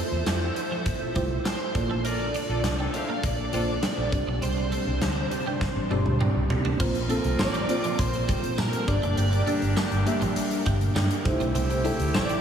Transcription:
Already playing: F3 A3 E4 F4 A4 C5 E5
0.12 E2
0.26 F2 G3, snare, closed hi-hat
0.56 muted clean electric guitar stroke, closed hi-hat
0.71 F3
0.86 kick, closed hi-hat
1.15 C2 G3 A3 E4 F4 C5, kick, closed hi-hat
1.45 G3 C5, snare, closed hi-hat
1.74 A#1 A#3 D4 F4 A4 D5, muted clean electric guitar stroke, kick, closed hi-hat
1.90 A3
2.04 A#3 D4 F4 A#4 D5, closed hi-hat
2.19 muted clean electric guitar stroke
2.34 D4, closed hi-hat
2.49 A#1 D4 F4 A4
2.64 C2 D5, snare, closed hi-hat
2.79 C4 D4 F4 A4
2.94 C4 E4 G4 F5, muted clean electric guitar stroke, closed hi-hat
3.09 A#3
3.23 A#1 D5, kick, closed hi-hat
3.53 A#1 A#3 C4 D4 F4 A4 C5 D5, closed hi-hat
3.83 C4, snare, closed hi-hat
3.97 A#1, muted clean electric guitar stroke
4.12 C2 C3 G3 C4 D4 G4 D5, kick, closed hi-hat
4.27 B1 D4
4.42 C2 C4 C5, closed hi-hat
4.57 muted clean electric guitar stroke
4.72 A3, closed hi-hat
4.87 C2
5.02 D2 G3, snare, closed hi-hat
5.31 muted clean electric guitar stroke, closed hi-hat
5.46 G3
5.61 kick, snare
5.76 A1
5.90 G1 A3 C4 D4 G4 D5, high tom
6.06 D2, high tom
6.20 C4, mid tom
6.35 C2
6.50 C3, muted clean electric guitar stroke, floor tom
6.65 D4, floor tom
6.79 A#1 F3 A#3 C4 F4 A#4 C5, kick, crash
6.95 muted clean electric guitar stroke, closed hi-hat
7.09 A3 A#3 C4 F4 A4, closed hi-hat
7.24 C2, closed hi-hat
7.39 A1 D5 D6, snare, tambourine
7.54 G3, closed hi-hat
7.68 A#3 C4 F4 C5, muted clean electric guitar stroke, closed hi-hat
7.84 F3, closed hi-hat
7.99 A#1 C5 C6, kick, closed hi-hat
8.14 closed hi-hat
8.28 G3, kick, closed hi-hat
8.44 closed hi-hat
8.58 A#2 G3 A#4 A#5, snare, tambourine
8.73 muted clean electric guitar stroke, closed hi-hat
8.87 G1 G3 A#3 D4 G4 A#4 D5 D6, kick, closed hi-hat
9.02 F#1 A3, closed hi-hat
9.17 G1 G3, closed hi-hat
9.32 muted clean electric guitar stroke, closed hi-hat
9.47 A3 A#3 D4 G4 D5, closed hi-hat
9.62 G1, closed hi-hat
9.76 G3, snare, tambourine
9.91 G1, closed hi-hat
10.06 A#3 D4 G4 E5, muted clean electric guitar stroke, closed hi-hat
10.21 A1 F3, closed hi-hat
10.36 closed hi-hat
10.51 closed hi-hat
10.66 G1 G3 F5, kick, closed hi-hat
10.81 closed hi-hat
10.95 G2 G3 G5, snare, tambourine
11.11 closed hi-hat
11.25 C2 C3 A3 C4 D#4 E4 G4 C5, muted clean electric guitar stroke, kick, closed hi-hat
11.32 E4
11.40 B1 C4, closed hi-hat
11.55 C2 C4, closed hi-hat
11.70 muted clean electric guitar stroke, closed hi-hat
11.84 A3 D4 E4 G4 A4, closed hi-hat
12.00 D2, closed hi-hat
12.14 A1 D5 D6, snare, tambourine
12.29 C4, closed hi-hat

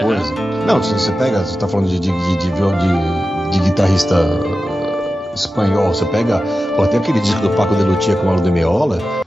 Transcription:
Already playing: A2 A3 D4 D5
0.15 C4 C5
0.31 C4
0.36 A2 A3 A4
0.61 F3
0.83 A3
1.04 C4
1.25 A3 F4
2.08 C4 C5
2.51 D4 D5
2.73 F4 F5
2.93 G4 G5
3.01 G4
3.09 G4
3.15 G4
3.23 G4
3.31 G4
3.37 G4
3.45 G4
3.58 D4 D5
3.76 D3 F4 D5
3.84 D4
4.45 C5
4.62 F4
4.67 D4 D5
5.54 A3 A4
5.98 C4 C5
6.20 D4 D5
6.28 C6 D6
6.33 F5 A5
6.38 F5 G5
6.42 D4 D5
6.51 D4
6.58 D4
6.65 D4
6.72 D4
6.80 D4
6.86 D4
6.94 D4
7.06 C4 C5
7.23 C4 C5
7.29 A2 A3 A4
7.52 F3
7.74 A3
7.96 C4
8.16 A3 F4
8.99 C3 C4 C5

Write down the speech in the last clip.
coisa. Não, você, você pega, você tá falando de, de, de, de, de guitarrista uh, espanhol, você pega, pô, tem aquele disco do Paco de Lutia com o Aldimeola,